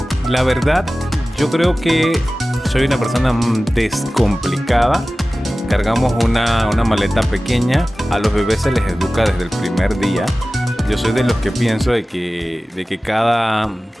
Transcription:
0.11 fingered electric bass E2, kick, clap, closed hi-hat
0.24 clean electric guitar E5, closed hi-hat
0.36 fingered electric bass E1, clean electric guitar B4, open hi-hat
0.50 clean electric guitar E4, closed hi-hat
0.61 fingered electric bass E2, tine electric piano G#3 B3 D4 E4 B4, clean electric guitar E4, kick, closed hi-hat
0.75 closed hi-hat
0.87 fingered electric bass E1, tine electric piano G#3 B3 D4 E4 C#5, clean electric guitar E4, open hi-hat, high woodblock
1.01 clean electric guitar G#4, closed hi-hat
1.13 fingered electric bass E2, clean electric guitar G#4, kick, clap, closed hi-hat
1.26 closed hi-hat
1.38 fingered electric bass B2, tine electric piano A3 B3 D4 F#4 B4, open hi-hat
1.52 closed hi-hat
1.64 fingered electric bass B1, clean electric guitar B4, kick, closed hi-hat
1.77 closed hi-hat
1.89 fingered electric bass B2, tine electric piano A3 B3 D4 F#4 B4, open hi-hat, high woodblock
2.02 clean electric guitar D5, muted fingered electric bass stroke, closed hi-hat
2.15 fingered electric bass B1, kick, clap, closed hi-hat
2.28 clean electric guitar B5, closed hi-hat
2.40 fingered electric bass B2, clean electric guitar F#5, open hi-hat
2.53 clean electric guitar B4, closed hi-hat
2.64 fingered electric bass B1, tine electric piano A3 B3 D4 F#4 D5, clean electric guitar B4, kick, closed hi-hat
2.79 closed hi-hat
2.91 fingered electric bass B2, clean electric guitar B4, open hi-hat, high woodblock
3.04 clean electric guitar D5, closed hi-hat
3.16 fingered electric bass B1, clean electric guitar D5, kick, clap, closed hi-hat
3.30 closed hi-hat
3.42 fingered electric bass B2, open hi-hat
3.55 closed hi-hat
3.67 fingered electric bass C#2, clean electric guitar C#4, kick, closed hi-hat
3.80 closed hi-hat
3.92 fingered electric bass C#3, tine electric piano G#3 B3 C#4 F4 B4, open hi-hat, high woodblock
4.06 clean electric guitar F4, muted fingered electric bass stroke, closed hi-hat
4.18 fingered electric bass C#2, kick, clap, closed hi-hat
4.31 clean electric guitar C#5, closed hi-hat
4.43 fingered electric bass C#3, clean electric guitar G#4, open hi-hat
4.56 clean electric guitar C#4, closed hi-hat
4.68 fingered electric bass C#2, tine electric piano G#3 B3 C#4 F4 B4, clean electric guitar C#4, kick, closed hi-hat
4.82 closed hi-hat
4.94 fingered electric bass C#3, clean electric guitar C#4, open hi-hat, high woodblock
5.07 clean electric guitar F4, muted fingered electric bass stroke, closed hi-hat
5.20 fingered electric bass C#2, clean electric guitar F4, kick, clap, closed hi-hat
5.32 tine electric piano G#3 B3 C#4 F4 F5, closed hi-hat
5.45 fingered electric bass C#3, tine electric piano F#3 A3 C#4 E4 B4, open hi-hat
5.58 closed hi-hat
5.71 fingered electric bass F#2, clean electric guitar F#4, kick, closed hi-hat
5.84 closed hi-hat
5.96 fingered electric bass F#1, tine electric piano F#3 A3 C#4 E4 A4, open hi-hat, high woodblock
6.09 clean electric guitar A4, muted fingered electric bass stroke, closed hi-hat
6.21 fingered electric bass F#2, kick, clap, closed hi-hat
6.34 clean electric guitar F#5, closed hi-hat
6.46 fingered electric bass F#1, clean electric guitar C#5, open hi-hat
6.60 clean electric guitar F#4, closed hi-hat
6.71 fingered electric bass F#2, tine electric piano F#3 A3 C#4 E4 C#5, clean electric guitar F#4, kick, closed hi-hat
6.85 closed hi-hat
6.97 fingered electric bass F#1, clean electric guitar F#4, open hi-hat, high woodblock
7.11 clean electric guitar A4, closed hi-hat
7.23 fingered electric bass F#2, clean electric guitar A4, kick, clap, closed hi-hat
7.36 closed hi-hat
7.48 fingered electric bass F#1, open hi-hat
7.62 closed hi-hat
7.74 fingered electric bass E2, clean electric guitar E4, kick, closed hi-hat
7.87 closed hi-hat
7.99 fingered electric bass E1, tine electric piano G#3 B3 D4 E4 B4, open hi-hat, high woodblock
8.12 clean electric guitar G#4, muted fingered electric bass stroke, closed hi-hat
8.25 fingered electric bass E2, kick, clap, closed hi-hat
8.38 clean electric guitar E5, closed hi-hat
8.50 fingered electric bass E1, clean electric guitar B4, open hi-hat
8.63 clean electric guitar E4, closed hi-hat
8.75 fingered electric bass E2, tine electric piano G#3 B3 D4 E4 B4, clean electric guitar E4, kick, closed hi-hat
8.89 closed hi-hat
9.01 fingered electric bass E1, tine electric piano G#3 B3 D4 E4 C#5, clean electric guitar E4, open hi-hat, high woodblock
9.14 clean electric guitar G#4, closed hi-hat
9.26 fingered electric bass E2, clean electric guitar G#4, kick, clap, closed hi-hat
9.40 closed hi-hat
9.51 fingered electric bass B2, tine electric piano A3 B3 D4 F#4 B4, open hi-hat
9.65 closed hi-hat
9.77 fingered electric bass B1, clean electric guitar B4, kick, closed hi-hat
9.91 closed hi-hat
10.03 fingered electric bass B2, tine electric piano A3 B3 D4 F#4 B4, open hi-hat, high woodblock
10.16 clean electric guitar D5, muted fingered electric bass stroke, closed hi-hat
10.28 fingered electric bass B1, kick, clap, closed hi-hat
10.41 clean electric guitar B5, closed hi-hat
10.54 fingered electric bass B2, clean electric guitar F#5, open hi-hat
10.67 clean electric guitar B4, closed hi-hat
10.78 fingered electric bass B1, tine electric piano A3 B3 D4 F#4 D5, clean electric guitar B4, kick, closed hi-hat
10.92 closed hi-hat
11.05 fingered electric bass B2, clean electric guitar B4, open hi-hat, high woodblock
11.17 clean electric guitar D5, closed hi-hat
11.30 fingered electric bass B1, clean electric guitar D5, kick, clap, closed hi-hat
11.43 closed hi-hat
11.55 fingered electric bass B2, open hi-hat
11.69 closed hi-hat
11.81 fingered electric bass C#2, clean electric guitar C#4, kick, closed hi-hat

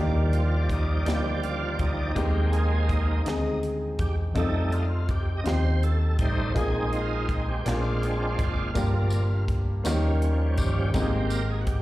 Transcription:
Already playing: fingered electric bass D#2, grand piano D#3 A#3 D4 D#4 G4, tonewheel organ F3 G3 D5
0.33 tonewheel organ F4, closed hi-hat
0.69 tonewheel organ D#4, kick, closed hi-hat
1.05 fingered electric bass D2, grand piano A#3 D4 D#4 E4, tonewheel organ G4, snare, closed hi-hat
1.14 grand piano F4
1.36 tonewheel organ G4
1.43 tonewheel organ F4, closed hi-hat
1.79 fingered electric bass D2, tonewheel organ D#4, kick, closed hi-hat
2.14 fingered electric bass D#2, grand piano D#3 G#3 B3 D#4 G4, tonewheel organ G#3 A#3 C4 G4, kick, closed hi-hat
2.22 grand piano C4
2.53 tonewheel organ G#4, closed hi-hat
2.89 tonewheel organ D#4, kick, closed hi-hat
3.25 fingered electric bass D2, grand piano G#3 C4 D#4 G#4, snare, closed hi-hat
3.63 closed hi-hat
3.99 fingered electric bass E2, tonewheel organ G4, kick, closed hi-hat
4.35 fingered electric bass F2, tonewheel organ G3 A3 D#4 A4, grand piano C4 D#4 F4 A4, kick, closed hi-hat
4.72 tonewheel organ F4, closed hi-hat
5.09 tonewheel organ G4, kick, closed hi-hat
5.37 tonewheel organ D#5
5.44 fingered electric bass D#2, grand piano C4 D#4 F4 G4, tonewheel organ C5, snare, closed hi-hat
5.83 tonewheel organ A4, closed hi-hat
6.19 fingered electric bass A1, tonewheel organ G3 A3 D#4 C5, kick, closed hi-hat
6.54 fingered electric bass A#1, grand piano A#2 A#3 D#4 F4 G#4, tonewheel organ G#3 C4 D#4 G#4, kick, closed hi-hat
6.93 tonewheel organ F4, closed hi-hat
7.29 tonewheel organ D#4, kick, closed hi-hat
7.49 tonewheel organ G4
7.65 fingered electric bass A#1, grand piano A#2 A#3 D4 F4 G4, tonewheel organ G#3 C4 D4 F4, snare, closed hi-hat
7.74 grand piano G#4
8.03 closed hi-hat
8.39 fingered electric bass F#1, kick, closed hi-hat
8.75 fingered electric bass G1, grand piano G2 A#3 D4 F4 G4, tonewheel organ F3 A#3 D4, kick, closed hi-hat, tambourine
9.10 closed hi-hat, tambourine
9.48 kick, closed hi-hat
9.84 fingered electric bass D#2, grand piano D#3 A#3 C#4 D#4 F#4, tonewheel organ F3 G3 C#4, snare, closed hi-hat, tambourine
9.93 grand piano G4
10.22 closed hi-hat
10.58 fingered electric bass G1, tonewheel organ G4, kick, closed hi-hat, tambourine
10.93 fingered electric bass G#1, grand piano G#2 G#3 C4 D#4 F4, tonewheel organ A#3 C4 G4 G#4, kick, closed hi-hat, tambourine
11.02 grand piano G4
11.30 tonewheel organ A#4, closed hi-hat, tambourine
11.50 tonewheel organ G#4
11.61 tonewheel organ F#4
11.67 tonewheel organ G4, kick, closed hi-hat

